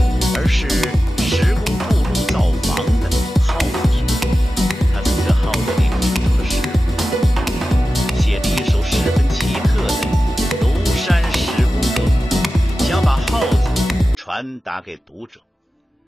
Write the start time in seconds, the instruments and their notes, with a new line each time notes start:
Already playing: detuned saw bass B1, string section A3 B3 D4 F#4 B4
0.11 tambourine
0.21 nylon-string guitar F#3, open hi-hat, tambourine, muted conga
0.35 detuned saw bass B1, finger snap, mid tom, high conga
0.45 kick, tambourine
0.59 tambourine, muted conga
0.70 detuned saw bass F#1, nylon-string guitar D4, mid tom, open hi-hat, tambourine
0.83 nylon-string guitar F#4, finger snap, high conga
0.94 kick, tambourine, djembe bass
1.07 tambourine, muted conga
1.18 detuned saw bass B1, nylon-string guitar A3, mid tom, open hi-hat, tambourine, djembe tone
1.32 nylon-string guitar B4, tambourine, djembe bass
1.42 nylon-string guitar B3, kick, tambourine, muted conga
1.56 tambourine, high conga, low conga
1.66 detuned saw bass B1, nylon-string guitar F#3, finger snap, open hi-hat, tambourine, high conga
1.80 tambourine, muted conga, djembe slap
1.90 detuned saw bass B1, kick, tambourine, high conga
2.04 tambourine, djembe slap
2.15 nylon-string guitar D4, open hi-hat, tambourine, muted conga
2.28 detuned saw bass B1, nylon-string guitar F#4, finger snap, mid tom, high conga, low conga
2.39 kick, tambourine
2.53 tambourine, muted conga, djembe tone
2.63 detuned saw bass F#1, nylon-string guitar A3, open hi-hat, tambourine
2.77 nylon-string guitar B4, finger snap, high conga
2.87 nylon-string guitar B3, kick, tambourine, djembe tone, djembe bass
3.01 tambourine, muted conga, high conga, djembe bass
3.11 detuned saw bass B1, nylon-string guitar F#3, open hi-hat, tambourine, high conga
3.25 tambourine
3.35 kick, tambourine, muted conga
3.49 tambourine, djembe slap
3.60 detuned saw bass B1, nylon-string guitar D4, finger snap, open hi-hat, tambourine, djembe tone, low conga
3.73 nylon-string guitar F#4, tambourine, muted conga, djembe slap
3.84 detuned saw bass B1, kick, tambourine, high conga
3.97 tambourine
4.08 nylon-string guitar A3, open hi-hat, tambourine, muted conga
4.22 detuned saw bass B1, nylon-string guitar B4, finger snap, mid tom, high conga
4.33 nylon-string guitar B3, kick, tambourine
4.46 tambourine, muted conga
4.56 detuned saw bass F#1, nylon-string guitar F#3, mid tom, open hi-hat, tambourine
4.70 finger snap, high conga
4.81 kick, tambourine, djembe bass
4.94 tambourine, muted conga
5.05 detuned saw bass B1, nylon-string guitar D4, mid tom, open hi-hat, tambourine, djembe tone
5.18 nylon-string guitar F#4, tambourine, djembe bass
5.29 kick, tambourine, muted conga
5.43 tambourine, high conga, low conga
5.53 detuned saw bass B1, nylon-string guitar A3, finger snap, open hi-hat, tambourine, high conga
5.67 nylon-string guitar B4, tambourine, muted conga, djembe slap
5.78 detuned saw bass B1, nylon-string guitar B3, kick, tambourine, high conga
5.92 tambourine, djembe slap
6.02 nylon-string guitar F#3, open hi-hat, tambourine, muted conga
6.15 detuned saw bass B1, finger snap, mid tom, high conga, low conga
6.26 kick, tambourine
6.39 tambourine, muted conga, djembe tone
6.50 detuned saw bass F#1, nylon-string guitar D4, open hi-hat, tambourine
6.64 nylon-string guitar F#4, finger snap, tambourine, high conga
6.74 kick, tambourine, djembe tone, djembe bass
6.88 tambourine, muted conga, high conga, djembe bass
6.98 nylon-string guitar A3, open hi-hat, tambourine, djembe slap, high conga
7.12 nylon-string guitar B4, tambourine
7.23 nylon-string guitar B3, kick, tambourine, muted conga
7.36 detuned saw bass A1, tambourine, djembe slap
7.47 detuned saw bass F#1, nylon-string guitar F#3, finger snap, mid tom, open hi-hat, tambourine, djembe tone, low conga
7.60 tambourine, muted conga, djembe slap
7.71 detuned saw bass B1, nylon-string guitar B3, string section E5, kick, tambourine, high conga
7.85 tambourine
7.95 nylon-string guitar F#3, open hi-hat, tambourine, muted conga
8.08 detuned saw bass B1, finger snap, mid tom, high conga
8.20 kick, tambourine
8.33 kalimba D5, tambourine, muted conga
8.44 detuned saw bass F#1, nylon-string guitar D4, kalimba D5, mid tom, open hi-hat, tambourine
8.57 nylon-string guitar F#4, finger snap, high conga
8.68 kick, tambourine, djembe bass
8.81 kalimba F#5, tambourine, muted conga
8.92 detuned saw bass B1, nylon-string guitar A3, kalimba F#5, mid tom, open hi-hat, tambourine, djembe tone
9.06 nylon-string guitar B4, tambourine, djembe bass
9.16 nylon-string guitar B3, kick, tambourine, muted conga
9.30 tambourine, high conga, low conga
9.41 detuned saw bass B1, nylon-string guitar F#3, finger snap, open hi-hat, tambourine, high conga
9.54 tambourine, djembe slap, muted conga
9.65 detuned saw bass B1, kick, tambourine, high conga
9.78 tambourine, djembe slap
9.89 nylon-string guitar D4, kalimba A5, open hi-hat, tambourine, muted conga
10.02 detuned saw bass B1, nylon-string guitar F#4, kalimba A5, finger snap, mid tom, high conga, low conga
10.13 kalimba A5, kick, tambourine
10.27 tambourine, muted conga, djembe tone
10.37 detuned saw bass F#1, nylon-string guitar A3, open hi-hat, tambourine
10.51 nylon-string guitar B4, finger snap, high conga
10.61 nylon-string guitar B3, kick, tambourine, djembe tone, djembe bass
10.75 tambourine, muted conga, high conga, djembe bass
10.85 detuned saw bass B1, nylon-string guitar F#3, open hi-hat, tambourine, high conga
10.99 tambourine
11.10 kick, tambourine, muted conga
11.24 tambourine, djembe slap
11.34 detuned saw bass B1, nylon-string guitar D4, finger snap, open hi-hat, tambourine, djembe tone, low conga
11.48 nylon-string guitar F#4, tambourine, djembe slap, muted conga
11.58 detuned saw bass B1, kick, tambourine, high conga
11.72 tambourine
11.83 nylon-string guitar A3, open hi-hat, tambourine, muted conga
11.96 detuned saw bass B1, nylon-string guitar B4, finger snap, mid tom, high conga
12.06 nylon-string guitar B3, kick, tambourine
12.20 tambourine, muted conga
12.31 detuned saw bass F#1, nylon-string guitar F#3, mid tom, open hi-hat, tambourine
12.44 finger snap, high conga
12.55 kick, tambourine, djembe bass
12.69 tambourine, muted conga
12.79 detuned saw bass B1, nylon-string guitar D4, mid tom, open hi-hat, tambourine, djembe tone
12.93 nylon-string guitar F#4, tambourine, djembe bass
13.03 kick, tambourine, muted conga
13.17 tambourine, high conga, low conga
13.27 detuned saw bass B1, nylon-string guitar A3, finger snap, open hi-hat, tambourine, high conga
13.41 nylon-string guitar B4, tambourine, djembe slap, muted conga
13.51 detuned saw bass B1, nylon-string guitar B3, kick, tambourine, high conga
13.66 tambourine, djembe slap
13.76 nylon-string guitar F#3, open hi-hat, tambourine, muted conga
13.90 detuned saw bass B1, finger snap, mid tom, high conga, low conga
14.00 kick, tambourine